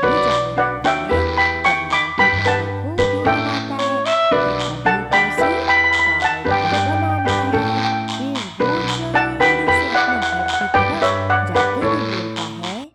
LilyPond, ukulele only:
\new Staff \with { instrumentName = "Ukulele" } { \time 4/4 \key b \minor \tempo 4 = 112 <d' fis' b'>8 r8 <d' fis' b'>8 <d' fis' cis''>8 <e' g' b'>4. r8 | <d' g' b'>8 <d' g' b'>8 r8 <d' g' b'>8 <cis' e' a'>4. r8 | <d' fis' b'>8 r8 <d' fis' a'>8 <d' fis' d''>8 <e' g' b'>4. r8 | <d' g' b'>8 <d' g' d''>8 r8 <d' g' b'>8 <cis' e' a'>4. r8 |
<d' fis' b'>8 r8 <d' fis' d''>8 <d' fis' b'>8 <e' g' b'>4. r8 | <d' g' b'>8 <d' g' b'>8 r8 <d' g' b'>8 <e' a' cis''>4. r8 | }